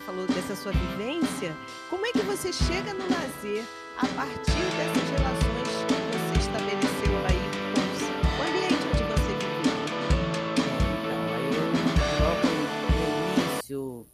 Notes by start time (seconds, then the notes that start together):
Already playing: D4 G4 B4
0.28 snare, open hi-hat
0.72 C3 G3 C4 E4 G4 C5, kick, open hi-hat
1.21 snare, open hi-hat
1.68 open hi-hat
2.14 snare, open hi-hat
2.60 E2 B2 E3 E4 G#4 B4, kick, open hi-hat
2.98 snare
3.09 snare, open hi-hat
3.55 open hi-hat
4.02 snare, open hi-hat
4.23 A4
4.46 A2 E3 A3 E4 A4 C#5, kick, crash
4.71 A2 E3 A3, ride
4.94 A2 E3 A3 B4, snare, ride
5.18 A2 E3 A3 C#5, kick, ride
5.41 A2 E3 A3 B4, kick, ride
5.65 A2 E3 A3, ride
5.88 A2 E3 A3 A4, snare, ride
6.12 A2 E3 A3 F#4, snare, ride
6.35 G2 D3 G3 D4 G4 B4, kick, ride
6.58 G2 D3 G3, ride
6.82 G2 D3 G3 B4, snare, ride
7.05 G2 D3 G3, kick, ride
7.29 G2 D3 G3, kick, ride
7.53 G2 D3 G3, ride
7.76 G2 D3 G3, snare, ride
7.99 G2 D3 G3 A4, snare, ride
8.22 D2 A2 D3 D4 F#4 A4, kick, crash
8.46 D2 A2 D3, ride
8.69 D2 A2 D3 B4, snare, ride
8.91 D2 A2 D3 D5, kick, ride
9.17 D2 A2 D3 B4, kick, ride
9.40 D2 A2 D3, ride
9.64 D2 A2 D3 A4, snare, ride
9.87 D2 A2 D3, ride
9.92 B4
10.00 snare
10.07 C#4 E4 A4, kick, ride
10.11 A2 E3 A3 C#5
10.33 A2 E3 A3, ride
10.56 A2 E3 A3 C#5, snare, ride
10.80 A2 E3 A3, kick, ride
11.03 A2 E3 A3
11.27 A2 E3 A3
11.51 A2 E3 A3, snare
11.74 A2 E3 A3, snare
11.86 snare
11.95 D2 A2 D3 A3 D4 F#4 A4, kick, crash
12.00 D5
12.19 D3 A3 F#4, kick
12.43 A2 D3 A3 F#4, snare, open hi-hat
12.48 B4
12.67 D3 A3 F#4 A4
12.84 B4
12.89 D2 A2 D3 A3 F#4 A4, kick, open hi-hat
13.36 A2 D3 A3 B4, snare, open hi-hat
13.40 F#4